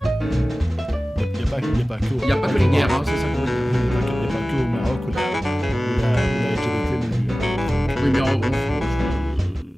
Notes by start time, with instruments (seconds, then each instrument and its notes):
0.03 upright bass A1, hollow-body jazz guitar D#5, brush sweep, snare
0.20 hollow-body jazz guitar D#3 A3 C#4
0.31 upright bass B1, snare, hi-hat pedal
0.49 snare
0.60 upright bass E2, brush sweep, snare
0.69 snare
0.79 hollow-body jazz guitar E5, snare
0.88 upright bass D2, snare, hi-hat pedal
0.93 hollow-body jazz guitar D5
1.16 upright bass F#2, brush sweep, snare
1.20 hollow-body jazz guitar B4
1.34 snare
1.44 upright bass C#3, snare, hi-hat pedal
1.62 hollow-body jazz guitar D#3 A3, snare
1.73 upright bass B2, brush sweep, snare
1.90 muted upright bass stroke
2.00 upright bass A2, snare, hi-hat pedal
2.17 muted upright bass stroke, snare
2.22 hollow-body jazz guitar C#5
2.28 upright bass G#2, brush sweep, snare
2.33 hollow-body jazz guitar A4
2.47 hollow-body jazz guitar D#3 A3 C#4, snare
2.58 upright bass F#2, hollow-body jazz guitar B4, snare, hi-hat pedal
2.75 hollow-body jazz guitar E3 G#3 D4 F#4
2.86 upright bass E2, baritone saxophone F#3, tenor saxophone B3, brush sweep, snare
3.04 baritone saxophone E3, tenor saxophone G#3, kick, ride
3.15 upright bass D2, hi-hat pedal
3.33 baritone saxophone C#3, tenor saxophone E3, snare
3.43 upright bass C#2, baritone saxophone B2, tenor saxophone D3, brush sweep, snare
3.71 upright bass B1, baritone saxophone B2, tenor saxophone D3, snare, hi-hat pedal
3.88 baritone saxophone B2, tenor saxophone D3, hollow-body jazz guitar G3 B3 C#4
3.98 upright bass A1, tenor saxophone E3, brush sweep, snare
4.02 baritone saxophone C#3
4.27 upright bass C#2, baritone saxophone E3, tenor saxophone G3, snare, hi-hat pedal
4.56 upright bass B1, brush sweep, snare
4.72 hollow-body jazz guitar G3 B3 C#4
4.83 upright bass D2, snare, hi-hat pedal
5.11 upright bass E2, brush sweep, snare
5.15 baritone saxophone F#3, tenor saxophone B3
5.30 baritone saxophone E3, tenor saxophone G#3, snare
5.40 upright bass F#2, tenor saxophone F#3, snare, hi-hat pedal
5.45 baritone saxophone D3
5.59 baritone saxophone C#3, tenor saxophone E3, snare
5.68 upright bass G#2, tenor saxophone D3, brush sweep, snare
5.73 baritone saxophone B2
5.97 upright bass A#2, tenor saxophone D3, snare, hi-hat pedal
6.02 baritone saxophone B2
6.14 baritone saxophone C#3, hollow-body jazz guitar F#3 A3, tenor saxophone F#3, kick, ride
6.26 upright bass B2, brush sweep
6.54 upright bass F#2, baritone saxophone D3, tenor saxophone F#3, snare, hi-hat pedal
6.83 upright bass E2, brush sweep, snare
7.01 snare
7.11 upright bass B1, snare, hi-hat pedal
7.29 hollow-body jazz guitar G3 B3 C#4, snare
7.38 upright bass A1, tenor saxophone A3, brush sweep, snare
7.43 baritone saxophone F#3
7.56 baritone saxophone E3, tenor saxophone G3
7.67 upright bass E1, baritone saxophone D3, tenor saxophone G3, snare, hi-hat pedal
7.84 tenor saxophone E3
7.88 baritone saxophone C#3
7.94 upright bass F#1, baritone saxophone B2, tenor saxophone E3, brush sweep, snare
8.12 baritone saxophone B2, tenor saxophone D3, hollow-body jazz guitar G3 B3 C#4
8.23 upright bass G1, baritone saxophone B2, tenor saxophone E3, snare, hi-hat pedal
8.40 baritone saxophone B2, tenor saxophone D3
8.50 upright bass A1, baritone saxophone C#3, tenor saxophone E3, brush sweep, snare
8.67 baritone saxophone D3, tenor saxophone F#3, kick
8.79 upright bass B1, baritone saxophone E3, tenor saxophone G3, snare, hi-hat pedal
8.99 hollow-body jazz guitar G3 B3 C#4, snare
9.08 upright bass C#2, brush sweep, snare
9.37 upright bass F#2, snare, hi-hat pedal
9.55 muted upright bass stroke, kick, snare